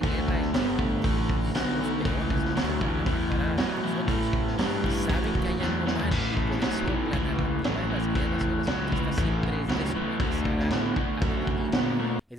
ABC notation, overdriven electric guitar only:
X:1
M:4/4
L:1/8
Q:1/4=118
K:Amix
V:1 name="Overdriven electric guitar" clef=bass
[D,A,]2 [D,B,] [D,A,] [D,A,]2 [D,B,] [D,A,] | [A,,E,]2 [A,,F,] [A,,E,] [A,,E,]2 [A,,F,] [A,,E,] | [A,,E,]2 [A,,F,] [A,,E,] [A,,E,]2 [A,,F,] [A,,E,] | [A,,E,]2 [A,,F,] [A,,E,] [A,,E,]2 [A,,F,] [A,,E,] |
[A,,E,]2 [A,,F,] [A,,E,] [A,,E,]2 [A,,F,] [A,,E,] | [D,A,]2 [D,B,] [D,A,] [D,A,]2 [D,B,] [D,A,] |]